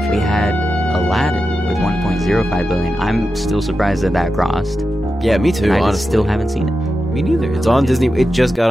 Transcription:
0.00 0.18 C#2 medium
0.00 0.23 C#2 medium
0.00 0.24 G#3 soft
0.00 1.80 A#3 medium
0.00 0.24 F4 soft
0.00 0.21 G#4 soft
0.00 0.09 A#4 soft
0.00 0.19 F5 medium
0.00 1.80 G#5 medium
0.09 0.22 A#4 medium
0.20 1.75 D#2 medium
0.20 1.80 D#2 medium
0.20 1.76 F#5 medium
0.34 0.55 F#3 medium
0.46 0.68 F4 medium
0.61 1.02 A#4 soft
0.86 1.07 F#3 soft
0.97 1.19 F4 medium
1.12 1.55 A#4 soft
1.37 1.60 F#3 soft
1.51 1.73 F4 soft
1.65 1.79 A#4 soft
1.78 3.44 F1 medium
1.78 3.40 F2 soft
1.78 3.21 G#5 soft
1.93 2.15 F3 soft
2.06 2.29 D#4 soft
2.20 2.65 G#4 soft
2.49 2.71 F3 soft
2.62 2.84 D#4 soft
2.76 3.20 G#4 soft
3.03 3.25 F3 soft
3.17 3.39 D#4 soft
3.31 3.45 G#4 soft
3.44 5.04 G#1 medium
3.44 4.99 G#2 soft
3.72 4.14 C4 soft
3.97 4.40 G#4 soft
4.23 4.66 C5 soft
4.50 4.92 G#4 soft
4.77 5.03 D#4 soft
5.02 6.55 C#2 soft
5.02 6.60 C#2 medium
5.28 5.70 G#3 soft
5.54 5.96 A#4 soft
5.79 6.22 G#4 soft
6.07 6.49 A#4 soft
6.35 6.60 F4 soft
6.59 8.19 D#2 medium
6.59 8.15 D#2 medium
6.85 7.27 F#3 soft
7.12 7.54 A#4 soft
7.39 7.81 F#4 soft
7.65 8.08 A#4 soft
7.92 8.19 F4 soft
8.17 8.55 F1 medium
8.17 8.55 F2 soft
8.47 8.55 F3 soft

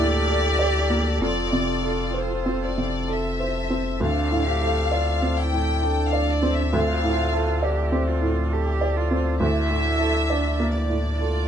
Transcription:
0.00 1.17 D2 medium
0.00 1.22 D2 medium
0.00 1.23 A2 medium
0.00 0.16 A#3 soft
0.00 1.21 D4 medium
0.00 1.22 G4 medium
0.00 0.28 A4 medium
0.00 4.00 A4 medium
0.00 0.59 D5 medium
0.00 1.17 D5 medium
0.00 1.20 D5 medium
0.28 0.77 A4 medium
0.59 1.08 D5 soft
0.90 1.21 A#3 soft
1.21 4.02 F1 medium
1.21 3.97 F2 medium
1.21 4.01 C4 soft
1.21 3.55 F4 medium
1.21 4.01 C5 soft
1.21 2.13 D5 medium
1.52 2.02 C3 soft
1.83 2.33 A4 soft
2.14 2.64 C5 soft
2.14 2.61 C5 medium
2.46 2.95 C4 soft
2.63 3.09 D5 medium
2.77 3.27 C3 soft
3.08 3.58 A4 soft
3.08 4.01 E5 medium
3.40 3.89 C5 soft
3.70 4.01 C4 soft
4.00 6.68 D2 medium
4.00 9.40 D2 medium
4.00 9.37 C4 soft
4.00 4.49 D4 medium
4.00 9.37 A4 soft
4.00 9.41 D5 soft
4.00 5.35 F5 medium
4.31 4.80 A2 soft
4.47 4.93 G4 medium
4.62 5.10 A4 soft
4.92 5.40 F4 soft
4.92 5.40 D5 soft
5.22 5.70 C4 soft
5.38 5.84 E4 medium
5.38 6.05 G5 medium
5.53 6.01 A2 soft
5.83 6.73 D4 medium
5.83 6.31 A4 soft
6.07 6.28 F5 medium
6.13 6.61 D5 soft
6.28 6.50 D5 medium
6.42 6.91 C4 soft
6.52 6.74 E5 medium
6.73 9.36 D2 medium
6.73 7.65 F4 medium
6.73 7.64 F5 medium
7.04 7.51 A2 soft
7.33 7.81 A4 medium
7.63 8.09 G4 medium
7.63 8.10 D5 soft
7.92 8.40 C4 soft
8.08 8.54 F4 medium
8.22 8.69 A2 soft
8.52 8.98 G4 medium
8.52 8.99 A4 soft
8.81 9.28 D5 soft
8.97 9.40 F4 medium
9.11 9.40 C4 soft
9.40 11.47 D2 medium
9.40 11.47 D4 soft
9.40 10.32 E4 medium
9.40 11.47 D5 medium
9.40 10.71 E5 medium
9.40 11.47 A5 soft
9.70 10.18 A2 soft
10.00 10.47 A4 soft
10.30 10.77 D4 medium
10.30 10.78 D5 soft
10.60 11.08 A#3 soft
10.75 11.22 E4 soft
10.75 11.47 D5 medium
10.89 11.38 A2 soft
11.21 11.47 F4 medium
11.21 11.47 A4 soft

